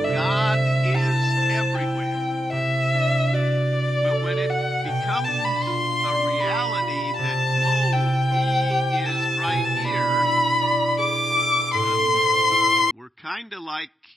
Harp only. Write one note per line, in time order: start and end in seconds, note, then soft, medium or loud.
0.00 0.10 G1 soft
0.00 0.10 G2 medium
0.00 0.10 B3 soft
0.00 0.10 D4 soft
0.00 0.10 D5 soft
0.08 2.51 C3 soft
0.51 2.13 C4 soft
0.95 1.74 E4 soft
1.36 4.90 C5 soft
1.75 2.57 E4 soft
2.14 4.90 C4 soft
2.52 4.89 C3 soft
2.94 5.27 D4 soft
3.33 4.48 F#4 soft
3.73 6.03 D5 soft
4.11 4.90 A4 soft
4.49 4.90 F#4 soft
4.87 7.20 B2 soft
5.28 7.21 D4 soft
5.67 6.80 F4 soft
6.04 7.20 D5 soft
6.43 8.69 G4 soft
6.81 7.21 F4 soft
7.18 9.50 C3 soft
7.55 9.50 C4 soft
7.93 9.07 E4 soft
8.31 9.49 C5 soft
8.70 9.50 G4 soft
9.08 10.22 E4 soft
9.47 11.78 B2 soft
9.85 11.78 D4 soft
10.23 11.35 E4 soft
10.62 11.78 D5 soft
10.98 11.77 G#4 soft
11.36 12.50 E4 soft
11.74 12.91 A2 medium
12.14 12.91 C4 soft
12.51 12.91 E4 soft